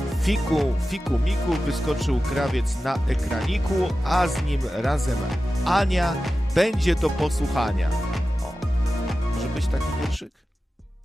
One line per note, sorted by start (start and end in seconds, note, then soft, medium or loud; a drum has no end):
0.00 1.97 F3 medium
0.00 0.10 G#3 medium
0.00 0.10 C#4 medium
0.12 0.33 A#1 loud
0.12 0.33 F3 medium
0.12 3.86 A#3 medium
0.12 0.33 A#3 medium
0.12 1.99 D#4 medium
0.12 0.33 D#4 medium
0.12 0.33 F4 medium
0.12 0.33 A#4 medium
0.12 0.33 A#5 medium
0.12 kick loud
0.12 closed hi-hat medium
0.24 closed hi-hat soft
0.35 0.45 A#1 loud
0.35 0.46 F3 medium
0.35 0.46 A#3 medium
0.35 0.46 D#4 medium
0.35 0.46 F4 medium
0.35 0.46 A#4 loud
0.35 0.46 A#5 loud
0.35 open hi-hat loud
0.47 0.68 A#1 loud
0.47 0.70 F3 medium
0.47 0.70 A#3 medium
0.47 0.70 D#4 medium
0.47 0.70 F4 medium
0.47 0.70 C#5 medium
0.47 0.70 C#6 medium
0.47 closed hi-hat medium
0.59 kick loud
0.59 clap loud
0.59 closed hi-hat medium
0.71 closed hi-hat soft
0.83 open hi-hat medium
0.95 closed hi-hat medium
1.06 1.98 A#1 loud
1.06 1.98 F3 loud
1.06 1.98 A#3 medium
1.06 1.98 D#4 medium
1.06 1.98 F4 medium
1.06 1.98 D#5 loud
1.06 1.98 D#6 loud
1.06 kick loud
1.06 closed hi-hat medium
1.18 closed hi-hat soft
1.30 open hi-hat loud
1.42 closed hi-hat medium
1.53 clap loud
1.53 closed hi-hat medium
1.65 closed hi-hat soft
1.77 open hi-hat medium
1.89 closed hi-hat medium
2.01 2.22 D#2 loud
2.01 5.75 F#3 medium
2.01 2.21 F#3 medium
2.01 2.21 A#3 medium
2.01 2.21 D#4 medium
2.01 5.75 D#4 medium
2.01 2.21 F#4 medium
2.01 2.21 A#4 medium
2.01 2.21 A#5 medium
2.01 kick loud
2.01 closed hi-hat medium
2.13 closed hi-hat soft
2.24 2.34 D#2 loud
2.24 2.33 F#3 medium
2.24 2.33 A#3 medium
2.24 2.33 D#4 medium
2.24 2.33 F#4 medium
2.24 2.33 C#5 medium
2.24 2.33 C#6 medium
2.24 open hi-hat loud
2.36 2.57 D#2 medium
2.36 2.59 F#3 medium
2.36 2.59 A#3 medium
2.36 2.59 D#4 medium
2.36 2.59 F#4 medium
2.36 2.59 A#4 medium
2.36 2.59 A#5 medium
2.36 closed hi-hat medium
2.48 kick loud
2.48 clap loud
2.48 closed hi-hat medium
2.60 closed hi-hat soft
2.72 open hi-hat medium
2.84 closed hi-hat medium
2.95 3.28 D#2 loud
2.95 3.10 F#3 medium
2.95 3.10 A#3 medium
2.95 3.10 D#4 medium
2.95 3.10 F#4 medium
2.95 3.10 A#4 medium
2.95 3.10 A#5 medium
2.95 kick loud
2.95 closed hi-hat medium
3.07 closed hi-hat soft
3.19 open hi-hat loud
3.31 3.88 D#2 loud
3.31 3.87 F#3 medium
3.31 3.87 A#3 medium
3.31 3.87 D#4 medium
3.31 3.87 F#4 medium
3.31 3.87 A#4 loud
3.31 3.87 A#5 loud
3.31 closed hi-hat medium
3.43 kick loud
3.43 clap loud
3.43 closed hi-hat medium
3.54 closed hi-hat soft
3.66 open hi-hat medium
3.78 closed hi-hat medium
3.90 4.11 B1 loud
3.90 4.11 F#3 medium
3.90 4.11 B3 medium
3.90 5.77 B3 medium
3.90 4.11 D#4 medium
3.90 4.11 F#4 medium
3.90 4.11 B4 medium
3.90 4.11 B5 medium
3.90 kick loud
3.90 closed hi-hat medium
4.02 closed hi-hat soft
4.13 4.23 B1 loud
4.13 4.24 F#3 medium
4.13 4.23 B3 medium
4.13 4.24 D#4 medium
4.13 4.24 F#4 medium
4.13 4.24 B4 loud
4.13 4.24 B5 loud
4.13 open hi-hat loud
4.25 4.46 B1 loud
4.25 4.48 F#3 medium
4.25 4.48 B3 medium
4.25 4.48 D#4 medium
4.25 4.48 F#4 medium
4.25 4.48 C#5 medium
4.25 4.48 C#6 medium
4.25 closed hi-hat medium
4.37 kick loud
4.37 clap loud
4.37 closed hi-hat medium
4.49 closed hi-hat soft
4.61 open hi-hat loud
4.73 closed hi-hat medium
4.84 5.76 B1 loud
4.84 5.76 F#3 loud
4.84 5.76 B3 medium
4.84 5.76 D#4 medium
4.84 5.76 F#4 medium
4.84 5.76 D#5 loud
4.84 5.76 D#6 loud
4.84 kick loud
4.84 closed hi-hat medium
4.96 closed hi-hat soft
5.08 open hi-hat loud
5.20 closed hi-hat medium
5.31 kick loud
5.31 clap loud
5.31 closed hi-hat medium
5.43 closed hi-hat soft
5.55 open hi-hat loud
5.67 closed hi-hat medium
5.79 6.00 C#2 loud
5.79 9.53 F3 medium
5.79 5.99 F3 medium
5.79 7.66 G#3 medium
5.79 5.99 G#3 medium
5.79 7.66 C#4 medium
5.79 5.99 C#4 medium
5.79 5.99 F4 medium
5.79 5.99 G#4 medium
5.79 5.99 G#5 medium
5.79 kick loud
5.79 closed hi-hat medium
5.91 closed hi-hat soft
6.02 6.12 C#2 loud
6.02 6.11 F3 medium
6.02 6.11 G#3 medium
6.02 6.11 C#4 medium
6.02 6.11 F4 medium
6.02 6.11 A#4 medium
6.02 6.12 A#5 medium
6.02 open hi-hat loud
6.14 6.35 C#2 medium
6.14 6.37 F3 medium
6.14 6.37 G#3 medium
6.14 6.37 C#4 medium
6.14 6.37 F4 medium
6.14 6.37 G#4 medium
6.14 6.37 G#5 medium
6.14 closed hi-hat medium
6.26 kick loud
6.26 clap loud
6.26 closed hi-hat medium
6.38 closed hi-hat soft
6.50 open hi-hat loud
6.62 closed hi-hat medium
6.73 7.06 C#2 medium
6.73 6.88 F3 medium
6.73 6.88 G#3 medium
6.73 6.88 C#4 medium
6.73 6.88 F4 medium
6.73 6.88 G#4 medium
6.73 6.88 G#5 medium
6.73 kick loud
6.73 closed hi-hat soft
6.85 closed hi-hat soft
6.97 open hi-hat loud
7.09 7.65 C#2 loud
7.09 7.65 F3 loud
7.09 7.65 G#3 medium
7.09 7.65 C#4 medium
7.09 7.65 F4 medium
7.09 7.65 G#4 loud
7.09 7.65 G#5 loud
7.09 closed hi-hat soft
7.21 kick loud
7.21 clap loud
7.21 closed hi-hat soft
7.33 closed hi-hat soft
7.44 open hi-hat medium
7.56 closed hi-hat medium
7.68 7.89 A#1 loud
7.68 7.89 F3 medium
7.68 7.89 A#3 medium
7.68 10.17 A#3 medium
7.68 7.89 D#4 medium
7.68 10.17 D#4 medium
7.68 7.89 F4 medium
7.68 7.89 A#4 medium
7.68 7.89 A#5 medium
7.68 kick loud
7.68 closed hi-hat medium
7.80 clap soft
7.80 closed hi-hat soft
7.91 8.01 A#1 loud
7.91 8.02 F3 medium
7.91 8.02 A#3 medium
7.91 8.02 D#4 medium
7.91 8.02 F4 medium
7.91 8.02 A#4 loud
7.91 8.02 A#5 loud
7.91 open hi-hat loud
8.03 8.24 A#1 loud
8.03 8.26 F3 medium
8.03 8.26 A#3 medium
8.03 8.26 D#4 medium
8.03 8.26 F4 medium
8.03 8.26 C#5 medium
8.03 8.26 C#6 medium
8.03 closed hi-hat medium
8.15 kick loud
8.15 clap loud
8.15 closed hi-hat medium
8.27 closed hi-hat soft
8.39 open hi-hat loud
8.51 closed hi-hat soft
8.62 8.84 A#1 loud
8.62 8.84 F3 loud
8.62 8.84 A#3 medium
8.62 8.84 D#4 medium
8.62 8.84 F4 medium
8.62 8.84 D#5 loud
8.62 8.84 D#6 loud
8.62 kick loud
8.62 closed hi-hat soft
8.74 closed hi-hat soft
8.86 9.07 A#1 medium
8.86 9.07 F3 medium
8.86 9.07 A#3 medium
8.86 9.07 D#4 medium
8.86 9.07 F4 medium
8.86 9.07 D#5 medium
8.86 9.07 D#6 medium
8.86 open hi-hat loud
8.98 closed hi-hat medium
9.10 9.19 A#1 medium
9.10 9.19 F3 loud
9.10 9.19 A#3 medium
9.10 9.19 D#4 medium
9.10 9.19 F4 medium
9.10 9.19 D#5 loud
9.10 9.19 D#6 loud
9.10 kick loud
9.10 clap loud
9.10 closed hi-hat medium
9.21 9.55 A#1 loud
9.21 9.54 F3 medium
9.21 9.54 A#3 medium
9.21 9.54 D#4 medium
9.21 9.54 F4 medium
9.21 9.54 C#5 medium
9.21 9.54 C#6 loud
9.21 closed hi-hat soft
9.33 open hi-hat medium
9.45 closed hi-hat medium
9.57 9.78 D#2 loud
9.57 10.17 F#3 medium
9.57 9.77 F#3 medium
9.57 9.77 A#3 medium
9.57 9.77 D#4 medium
9.57 9.77 F#4 medium
9.57 9.77 A#4 medium
9.57 9.77 A#5 medium
9.57 kick loud
9.57 closed hi-hat medium
9.69 closed hi-hat soft
9.80 9.90 D#2 loud
9.80 9.89 F#3 medium
9.80 9.89 A#3 medium
9.80 9.89 D#4 medium
9.80 9.89 F#4 medium
9.80 9.89 C#5 medium
9.80 9.89 C#6 medium
9.80 open hi-hat loud
9.92 10.13 D#2 loud
9.92 10.15 F#3 medium
9.92 10.15 A#3 medium
9.92 10.15 D#4 medium
9.92 10.15 F#4 medium
9.92 10.15 A#4 medium
9.92 10.15 A#5 medium
9.92 closed hi-hat medium
10.04 kick loud
10.04 clap loud
10.04 closed hi-hat medium